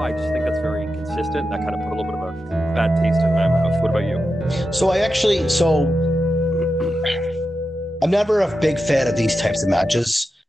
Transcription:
Already playing: D#2 A3 B4 D#5
0.16 A4
0.40 B4
0.63 D#3
0.87 B4
1.09 A3 G#5
1.34 G#3
1.56 A3 F#5
1.80 B4
2.04 F#4
2.27 B4
2.50 E2 E5
2.74 B4
2.97 A4
3.21 B4
3.45 B2
3.68 B4
3.92 G#3 C5
4.00 D5
4.08 C5
4.15 F3 D5
4.24 C5
4.32 D5
4.40 C2 C5
4.49 D5
4.56 C5
4.65 A4 D5
4.73 C5
4.81 D5
4.87 G4 C5
5.16 A4
5.36 E2 B3 E4
5.40 G#4 B4
8.47 A1 D5
8.97 C4 E4 A4
9.95 C4 E4 A4

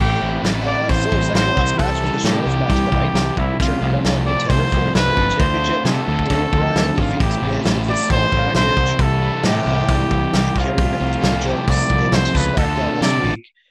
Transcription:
0.00 A1 A2 E3 A3 C4 E4 G4, kick, crash
0.22 A1 C4
0.44 A1 A4, snare, open hi-hat
0.66 E4 D5
0.89 A1 C4 C5, kick, open hi-hat
1.11 A1 G3, kick
1.34 A1 C4 C5, snare, open hi-hat
1.55 C2 C3 E3 G3 C4 E4, kick
1.79 C2 C3 A4, kick, open hi-hat
2.02 G3
2.24 A2 G4 A4, snare, open hi-hat
2.46 C2 E4
2.69 C2 G3, kick, open hi-hat
2.92 C2 E3, kick
3.14 C2 G3, snare, open hi-hat
3.36 C2 C3 F3 A3 C4 E4, kick
3.60 C2 C3 F4, kick, open hi-hat
3.82 C2 C4
4.04 C2 A4, snare, open hi-hat
4.26 E4 D5
4.49 C2 C4 C5, kick, open hi-hat
4.72 C2 F3, kick
4.95 C2 C4 B4, snare, open hi-hat
5.17 G1 A4, kick
5.38 D2 D3 A3 D4 F4 C5, kick, open hi-hat
5.63 C4
5.85 C3 A4, snare, open hi-hat
6.07 D2 D4
6.19 kick
6.30 D2 C4, kick, open hi-hat
6.53 D2 F3, kick
6.76 D2 C4, snare, open hi-hat
6.97 G#1 F4 A4, kick
7.19 A1 A2 E3 A3 C4 E4 G4, kick, open hi-hat
7.42 A1 C4
7.65 A1 A4, snare, open hi-hat
7.88 E4 D5
8.10 A1 C4 C5, kick, open hi-hat
8.32 A1 G3, kick
8.54 B1 C4 C5, snare, open hi-hat
8.76 C2 C3 E3 G3 C4 E4, kick
8.99 C2 C3 A4, kick, open hi-hat
9.22 G3
9.43 A2 G4 A4, snare, open hi-hat
9.66 C2 E4
9.88 C2 G3, kick, open hi-hat
10.11 C2 E3, kick
10.33 C2 G3, snare, open hi-hat
10.55 C2 C3 F3 A3 C4 F4, kick
10.78 C2 C3, kick, open hi-hat
11.00 C2 C4
11.22 C2 A4, snare, open hi-hat
11.45 E4 G4
11.68 C2 C4 D5, kick, open hi-hat
11.90 C2 F3, kick
12.12 C2 C4 C5, snare, open hi-hat
12.34 C#2 A4 B4, kick
12.56 D2 D3 A3 D4 F4 A4, kick, open hi-hat
12.79 C4
13.01 C3 A4 D5, snare, open hi-hat
13.24 A1 D4

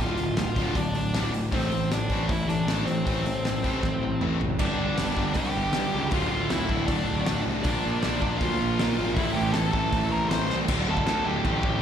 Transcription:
0.00 D1 D2 A2 D3 F4 F5
0.18 D1 D2 A2, open hi-hat
0.37 D1 D2 A2 F4 F5, snare, open hi-hat
0.56 D1 D2 A2 D3, kick, open hi-hat
0.75 D1 D2 A2 D4 D5, kick, open hi-hat
0.94 D2 A2, open hi-hat
1.14 D1 D2 A2 D3, snare, open hi-hat
1.33 D1 D2 A2, open hi-hat
1.51 A1 A2 E3 A3 C4 C5, kick, open hi-hat
1.71 A1 A2 E3, open hi-hat
1.91 A1 A2 E3 D4 D5, snare, open hi-hat
2.10 A1 A2 E3 A3, kick, open hi-hat
2.28 A1 A2 E3 E4 E5, kick, open hi-hat
2.48 A1 A2 E3 D4 D5, open hi-hat
2.67 A1 A2 E3 A3, snare, open hi-hat
2.85 A1 A2 E3 C4 C5, open hi-hat
3.05 A1 A2 E3 A3, kick, open hi-hat
3.25 A1 A2 E3, open hi-hat
3.44 A1 A2 E3, snare, open hi-hat
3.64 A1 A2 E3 A3, kick, open hi-hat
3.83 A1 A2 E3, kick, snare
4.02 A2 E3
4.21 A1 A2 E3 A3, mid tom
4.41 F#1 A2 E3, floor tom
4.59 G1 G2 D3 G3 B3 D4 G4 D5, kick, crash
4.79 G1
4.97 G1 G2 D3 G3, snare, open hi-hat
5.17 G1 G2 D3 G3, kick
5.34 C2 G2 D3 G3 G4 G5, kick, open hi-hat
5.56 G1
5.73 G2 D3 G3, snare, open hi-hat
5.93 C#2 G2 D3 G3
6.11 D1 D2 A2 D3 A3 F4 F5, kick, open hi-hat
6.29 D1 F5
6.33 F4
6.49 D1 D2 A2 D3 E4 E5, snare, open hi-hat
6.69 D1 D2 A2 D3, kick
6.86 D1 D2 D5, kick, open hi-hat
6.91 A2 D3 D4
7.09 D1
7.26 D1 D2 A2 D3, snare, open hi-hat
7.47 C2 D2 A2 D3
7.63 A#1 A#2 F3 A#3 D4 F4 A#4 D5, kick, open hi-hat
7.86 A#1
8.03 A#1 A#2 F3 A#3, snare, open hi-hat
8.21 A#1 A#2 F3 A#3, kick
8.38 D2 A#2 F3 A#3 F4 F5, kick, open hi-hat
8.61 A#1
8.79 A#2 F3 A#3, snare, open hi-hat
8.98 G#1 A#2 F3 A#3
9.14 A1 A2 E3 C4 E4 E5, kick, open hi-hat
9.18 A3 E4 A4
9.33 A1 G4 G5
9.53 A1 A2 E3 A3 A4 A5, snare, open hi-hat
9.72 A1 A2 E3 A3 A4 A5, kick
9.92 A1 A2 E3 A3, kick, open hi-hat
10.11 A1 A#4 A#5
10.29 A1 A2 E3 A3 C5 C6, snare, open hi-hat
10.49 C2 A2 E3 A3, snare
10.68 D1 D2 A2 D3, kick, crash
10.87 D1 A4 A5
10.97 kick
11.06 D2 A2 D3, snare, crash
11.25 D1 D2 A2 D3 G4 G5
11.44 A1 D2 A2 D3, kick, crash
11.63 A1, kick

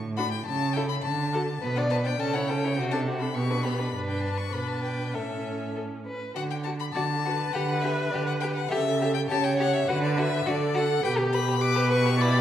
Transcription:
Already playing: A2
0.17 D4 F#4 B5
0.31 G5
0.46 C#3 A5
0.73 E4 A4 G5
0.89 B5
1.02 D3 A5
1.33 F#4 A4
1.62 B2 B3 B4
1.76 D4 D5 F#5
1.90 B3 B4 A5
2.05 D4 D5 G5
2.20 C#3 C#4 A4 A5
2.34 E4 C#5 F#5
2.48 C#4 A4 G5
2.65 E4 C#5
2.77 C3 C4 F#4
2.91 D4 A4 A5
3.08 C4 F#4
3.20 D4 A4 B5
3.35 B2 B3 G4 C#6
3.50 D4 B4
3.63 B3 G4 B5
3.79 D4 B4
3.93 G2 D4 B4
4.08 G5
4.21 A5
4.38 C#6
4.52 B2 D4 B4 B5
4.68 A5
4.83 G5
5.14 A2 C#4 A4 E5
5.76 A4
6.06 B4
6.35 D3 F#4 F#5
6.51 G5
6.63 F#4 A5
6.79 B5
6.93 D3 F#4 D5 A5
7.24 F#4 B4
7.53 D3 G4 F#5
7.82 G4 E5
8.11 D3 G4 D5
8.27 F#5
8.40 G4 G5
8.55 F#5
8.69 C#3 G4 A4 E5
9.02 G4
9.14 G5
9.29 C#3 G4 C#5 A5
9.44 G5
9.59 G4 F#5
9.74 E5
9.88 D3 F#4 B4 F#5
10.03 D5
10.17 F#4 E5
10.45 D3 F#4 A4 D5
10.75 F#4 F#5
11.04 B2 G4 B4 G5
11.18 G4
11.32 B4 B5
11.49 G4
11.61 B4 D6
11.77 G4
11.90 B4 C#6
12.06 G4
12.19 E4 D5 B5
12.34 G4

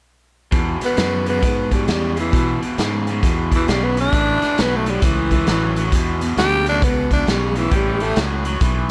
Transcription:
0.51 E2 B2, kick, closed hi-hat
0.81 E2 B2, muted fingered electric bass stroke, snare, closed hi-hat
0.85 B3
0.97 E2 F#2 C#3, snare, closed hi-hat
1.25 E2 C#3 B3, closed hi-hat
1.41 E2 G#2 B2, kick, closed hi-hat
1.70 E2 B2 G3, kick, closed hi-hat
1.86 E2 C#3, snare, closed hi-hat
1.91 G3
2.16 E2 C#3 E3, closed hi-hat
2.31 E2 B2, kick, closed hi-hat
2.61 E2 B2, muted fingered electric bass stroke, closed hi-hat
2.78 E2 G#2 C#3, snare, closed hi-hat
3.07 E2 C#3, closed hi-hat
3.23 E2 B2, kick, closed hi-hat
3.51 E2 B2, kick, closed hi-hat
3.55 E3
3.67 B1 E2 C#3 G3, snare, closed hi-hat
3.84 B3
3.96 E2 C#3, closed hi-hat
4.00 D4
4.12 A1 A2 E3, kick, closed hi-hat
4.42 A2 E3, muted fingered electric bass stroke, snare, closed hi-hat
4.57 B1 A2 F#3, snare, closed hi-hat
4.61 B3
4.76 A3
4.86 A2 F#3, closed hi-hat
4.90 G3
5.01 C#2 A2 E3, kick, closed hi-hat
5.31 A2 E3, kick, closed hi-hat
5.47 A1 A2 F#3, snare, closed hi-hat
5.76 A2 F#3, closed hi-hat
5.92 E2 B2, kick, closed hi-hat
6.21 E2 B2, closed hi-hat
6.36 D2 E2 C#3 G4, snare, closed hi-hat
6.66 E2 C#3 D4, closed hi-hat
6.82 C#2 E2 B2 B3, kick, closed hi-hat
7.11 E2 B2 D4, kick, closed hi-hat
7.26 B1 E2 C#3 G3, snare, closed hi-hat
7.55 E2 C#3 E3, closed hi-hat
7.71 A1 A2 E3 G3 B3 C#4 G4, kick, closed hi-hat
8.00 A2 E3 A3, closed hi-hat
8.16 C#2 A2 F#3, snare, closed hi-hat
8.45 A2 F#3, closed hi-hat
8.61 B1 A2 E3, kick, closed hi-hat

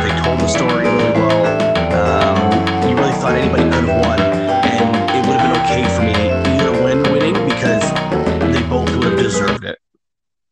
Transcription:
Already playing: E2 B2 G#5
0.08 E3 E4 E5, high bongo, high timbale, long guiro, maracas
0.23 G#2 E5, high bongo, high conga, high timbale, maracas
0.38 G#3 G#4 B4, high bongo, high conga, short guiro, maracas
0.48 E2 C#5
0.53 B1 G#2 E3 E4 D5 E5, high conga, high timbale, short guiro, maracas
0.68 high bongo, high conga, high timbale, long guiro, maracas
0.83 G#2 G#3 G#4 B4 D5, high bongo, high conga, maracas
0.99 A1, high bongo, low bongo, high conga, high timbale, short guiro, maracas
1.14 E2 E3 E4 C5 E5, high bongo, high conga, short guiro, maracas
1.29 high bongo, high conga, high timbale, long guiro, maracas
1.43 G2 G3 G4 A4 E5, high conga, maracas
1.60 high bongo, high conga, high timbale, short guiro, maracas
1.74 E2 F2 G3 G4 A4 D5, high bongo, high conga, low conga, high timbale, short guiro, maracas
1.89 E2 C5, high bongo, high conga, low conga, long guiro, maracas
2.04 G2 G3 G4 A4 E5, high bongo, high conga, maracas
2.20 F#2, high bongo, low bongo, high conga, high timbale, short guiro, maracas
2.34 A2 A3 A4 C5 F#5, high bongo, high conga, high timbale, short guiro, maracas
2.51 E3 E4 E5, high bongo, high conga, high timbale, long guiro, maracas
2.66 high bongo, high conga, high timbale, maracas
2.82 A3 A4 C5, high bongo, high conga, short guiro, maracas
2.96 B1 D#3 D#4 D#5, high conga, high timbale, short guiro, maracas
3.11 high bongo, high conga, long guiro, maracas
3.25 D#2 F#2 F#3 F#4 A4 D#5, high bongo, high conga, maracas
3.41 E2, high bongo, low bongo, high conga, short guiro, maracas
3.56 F#2 E3 E4 D#5 E5, high bongo, high conga, low timbale, short guiro, maracas
3.70 D2 B4, high bongo, high timbale, long guiro, maracas
3.86 G2 G3 G4 B4 E5, high conga
4.02 high bongo, high conga, high timbale, short guiro, maracas
4.17 G2 G3 G4 B4 E5, high bongo, high conga, low conga, high timbale, short guiro, maracas
4.32 high bongo, high conga, low conga, long guiro, maracas
4.47 B2 G3 G4 B4 G5, high bongo, high conga, maracas
4.63 G2, high bongo, low bongo, high conga, high timbale, low timbale, short guiro, maracas
4.78 A#2 A#3 A#4 D5 F5, high bongo, high conga, high timbale, short guiro, maracas
4.93 F3 F4 F5, high bongo, high conga, high timbale, long guiro, maracas
5.08 A#2 G5, high bongo, high conga, high timbale, maracas
5.23 A#3 A#4 D5, high bongo, high conga, short guiro, maracas
5.38 C2 A#2 E3 E4 E5 G5, high conga, high timbale, short guiro, maracas
5.53 high bongo, high conga, high timbale, long guiro, maracas
5.68 E2 G2 G3 G4 A#4 D5, high bongo, high conga
5.83 F2, high bongo, low bongo, high conga, high timbale, short guiro, maracas
5.98 F2 F3 F4 D5 F5, high bongo, high conga, short guiro, maracas
6.14 F2 C5, high bongo, high conga, high timbale, long guiro, maracas
6.29 G2 A3 A4 C5 E5, high conga
6.44 high bongo, high conga, high timbale, short guiro, maracas
6.59 C2 A3 A4 C5, high bongo, high conga, low conga, high timbale, short guiro, maracas
6.65 F2 D5
6.74 F2 C5, high bongo, long guiro, maracas
6.89 A3 A4 C5, high bongo, high conga
7.04 A#1, high bongo, low bongo, high conga, high timbale, low timbale, short guiro, maracas
7.20 D2 G#3 G#4 A#4, high bongo, high conga, high timbale, short guiro, maracas
7.35 F3 F4 F5, high bongo, high conga, high timbale, long guiro, maracas
7.50 F2 D5, high bongo, high conga, high timbale, maracas
7.64 G#2 G#3 G#4 A#4 E5, high bongo, high conga, short guiro, maracas
7.80 B1 F#2 D#3 D#4 D#5, high conga, high timbale, short guiro, maracas
7.95 high bongo, high conga, high timbale, long guiro, maracas
8.11 D#2 F#3 F#4 A4, high bongo, high conga, high timbale, maracas
8.26 E2, high bongo, low bongo, high conga, low timbale, short guiro, maracas
8.41 E3 E4 E5, high bongo, high conga, low timbale, short guiro, maracas
8.56 high bongo, high timbale, long guiro, maracas
8.72 G#3 G#4 B4, high conga
8.87 E4, high bongo, high conga, high timbale, short guiro, maracas
9.02 B1 G#3 G4 G#4 B4, high bongo, high conga, low conga, high timbale, short guiro, maracas
9.17 G#4, high bongo, high conga, low conga, long guiro, maracas
9.33 G#3 G#4 B4, high bongo, high conga, maracas
9.47 C2 D#5, high bongo, low bongo, high conga, high timbale, short guiro, maracas

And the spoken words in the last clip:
They told the story really well. Um, you really thought anybody could have won, and it would have been okay for me either win winning because they both would have deserved it.